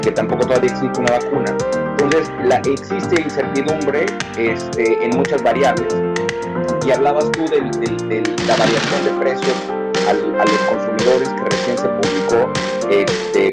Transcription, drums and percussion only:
0.03 kick loud
0.03 closed hi-hat medium
0.03 high tom medium
0.16 closed hi-hat soft
0.16 mid tom medium
0.29 mid tom medium
0.42 closed hi-hat soft
0.42 floor tom medium
0.55 kick loud
0.55 closed hi-hat medium
0.68 closed hi-hat medium
0.95 closed hi-hat soft
1.07 finger snap loud
1.07 kick loud
1.07 closed hi-hat medium
1.21 closed hi-hat medium
1.47 closed hi-hat medium
1.60 kick loud
1.60 closed hi-hat medium
1.73 closed hi-hat medium
1.99 finger snap medium
1.99 closed hi-hat soft
2.12 finger snap loud
2.12 kick loud
2.12 closed hi-hat medium
2.25 closed hi-hat soft
2.51 closed hi-hat soft
2.64 kick loud
2.64 closed hi-hat medium
2.77 closed hi-hat medium
3.03 closed hi-hat soft
3.16 finger snap loud
3.16 kick loud
3.16 closed hi-hat medium
3.29 closed hi-hat medium
3.56 closed hi-hat medium
3.68 kick loud
3.68 closed hi-hat medium
3.81 closed hi-hat medium
4.08 finger snap medium
4.08 closed hi-hat soft
4.20 finger snap loud
4.20 kick loud
4.20 closed hi-hat medium
4.34 closed hi-hat soft
4.60 closed hi-hat soft
4.73 kick loud
4.73 closed hi-hat medium
4.85 closed hi-hat medium
5.12 closed hi-hat soft
5.25 finger snap loud
5.25 kick loud
5.25 closed hi-hat medium
5.38 closed hi-hat medium
5.64 closed hi-hat medium
5.77 kick loud
5.77 closed hi-hat medium
5.90 closed hi-hat medium
6.16 finger snap medium
6.16 closed hi-hat medium
6.29 finger snap loud
6.29 kick loud
6.29 closed hi-hat medium
6.42 closed hi-hat soft
6.68 closed hi-hat soft
6.81 kick loud
6.81 closed hi-hat medium
6.94 closed hi-hat medium
7.21 closed hi-hat soft
7.34 finger snap loud
7.34 kick loud
7.34 closed hi-hat medium
7.47 closed hi-hat medium
7.73 closed hi-hat medium
7.86 kick loud
7.86 closed hi-hat medium
7.99 closed hi-hat medium
8.25 finger snap medium
8.25 closed hi-hat soft
8.38 kick loud
8.38 snare medium
8.38 closed hi-hat medium
8.45 snare medium
8.51 snare medium
8.51 closed hi-hat soft
8.58 snare medium
8.64 snare medium
8.71 snare medium
8.77 snare loud
8.77 closed hi-hat soft
8.84 snare medium
8.90 snare medium
9.42 snare medium
9.95 snare medium
10.47 snare medium
10.99 kick loud
10.99 snare medium
10.99 closed hi-hat medium
11.25 closed hi-hat soft
11.51 kick loud
11.51 snare medium
11.51 closed hi-hat medium
11.77 closed hi-hat soft
12.03 kick loud
12.03 snare medium
12.03 closed hi-hat medium
12.29 closed hi-hat medium
12.55 kick loud
12.55 snare medium
12.55 closed hi-hat medium
12.81 closed hi-hat soft
13.08 kick loud
13.08 snare medium
13.08 closed hi-hat medium
13.34 closed hi-hat soft

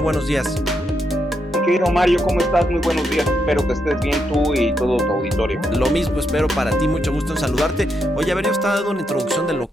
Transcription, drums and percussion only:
0.13 kick loud
0.13 closed hi-hat medium
0.46 cross-stick medium
0.57 kick loud
0.57 closed hi-hat medium
0.67 snare loud
0.67 clap loud
0.89 kick loud
1.00 closed hi-hat medium
1.11 closed hi-hat medium
1.32 cross-stick loud
1.32 closed hi-hat medium
1.54 closed hi-hat medium
1.86 kick loud
1.86 closed hi-hat medium
2.18 closed hi-hat medium
2.29 kick loud
2.29 closed hi-hat medium
2.40 snare medium
2.40 closed hi-hat medium
2.62 kick loud
2.83 snare medium
2.83 closed hi-hat medium
2.90 snare medium
2.97 snare medium
3.05 snare medium
3.05 closed hi-hat medium
3.12 snare loud
3.19 snare loud
3.26 kick loud
3.26 closed hi-hat medium
3.59 kick loud
3.59 closed hi-hat medium
3.91 cross-stick medium
4.02 kick loud
4.02 closed hi-hat medium
4.13 snare loud
4.13 clap medium
4.34 kick loud
4.45 closed hi-hat medium
4.56 closed hi-hat medium
4.77 cross-stick medium
4.77 closed hi-hat medium
4.99 closed hi-hat medium
5.31 kick loud
5.31 closed hi-hat medium
5.64 cross-stick medium
5.64 closed hi-hat medium
5.75 kick loud
5.75 closed hi-hat medium
5.85 snare medium
5.85 closed hi-hat medium
6.07 kick loud
6.29 closed hi-hat medium
6.39 kick medium
6.50 cross-stick medium
6.50 snare loud
6.50 clap medium
6.50 closed hi-hat medium
6.72 kick loud
6.72 closed hi-hat medium
7.04 kick loud
7.04 closed hi-hat medium
7.36 cross-stick medium
7.47 kick loud
7.47 closed hi-hat medium
7.58 snare loud
7.58 clap medium
7.80 kick loud
7.90 closed hi-hat medium
8.01 closed hi-hat medium
8.23 cross-stick medium
8.23 closed hi-hat medium
8.44 closed hi-hat medium
8.77 closed hi-hat medium
9.09 closed hi-hat medium
9.20 closed hi-hat medium
9.31 snare medium
9.31 closed hi-hat medium

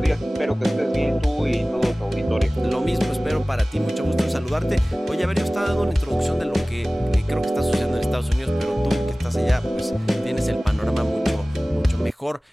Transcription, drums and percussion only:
0.05 kick loud
0.05 ride medium
0.35 ride medium
0.65 snare loud
0.65 ride medium
0.94 ride medium
1.24 kick medium
1.24 ride medium
1.53 ride medium
1.82 snare loud
1.82 ride medium
2.12 ride medium
2.41 kick loud
2.41 ride medium
2.71 ride medium
3.00 snare loud
3.00 ride medium
3.30 ride medium
3.59 kick medium
3.59 ride medium
3.89 ride medium
4.18 snare loud
4.18 ride medium
4.48 ride medium
4.77 kick loud
4.77 ride medium
5.07 ride medium
5.36 snare loud
5.36 ride medium
5.66 ride medium
5.96 kick medium
5.96 ride medium
6.25 ride medium
6.55 snare loud
6.55 ride medium
6.84 ride medium
7.14 kick loud
7.14 ride medium
7.43 ride medium
7.73 snare loud
7.73 ride medium
8.02 ride medium
8.32 kick medium
8.32 ride medium
8.61 ride medium
8.91 snare loud
8.91 ride medium
9.20 ride medium
9.49 kick loud
9.49 ride medium
9.79 ride medium
10.08 snare loud
10.08 ride medium
10.38 ride medium
10.67 kick medium
10.67 ride medium
10.96 ride medium
11.26 snare loud
11.26 ride medium
11.55 ride medium
11.85 kick loud
11.85 ride medium

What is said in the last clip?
días. Espero que estés bien tú y todo tu auditorio. Lo mismo espero para ti. Mucho gusto en saludarte. Oye, a ver, yo estaba dando una introducción de lo que eh, creo que está sucediendo en Estados Unidos, pero tú que estás allá, pues tienes el panorama mucho, mucho mejor.